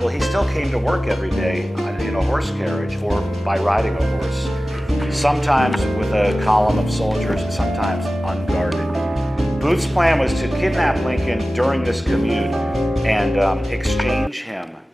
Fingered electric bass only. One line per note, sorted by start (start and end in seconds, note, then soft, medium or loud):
0.00 0.15 F2 medium
0.19 0.40 C2 medium
0.41 0.62 C2 medium
0.63 1.27 C2 medium
1.31 1.94 G2 medium
1.98 2.19 D2 medium
2.20 2.41 C2 medium
2.43 3.06 G2 medium
3.10 3.73 F2 medium
3.77 3.98 C2 medium
3.99 4.20 C2 medium
4.21 4.85 C2 medium
4.89 5.53 C2 medium
5.56 5.77 G2 medium
5.79 6.00 F2 medium
6.01 6.65 C2 medium
6.69 7.32 A#1 medium
7.36 7.57 F2 medium
7.59 7.80 F2 medium
7.81 8.45 F2 medium
8.48 9.12 E2 medium
9.15 9.36 C2 medium
9.38 9.59 C2 medium
9.61 10.24 C2 medium
10.28 10.91 A1 medium
10.95 11.16 E2 medium
11.17 11.38 E2 medium
11.40 12.03 E2 medium
12.06 12.70 D#2 medium
12.73 12.95 A#1 medium
12.96 13.17 A#1 medium
13.18 13.82 A#1 medium
13.85 14.27 G#1 medium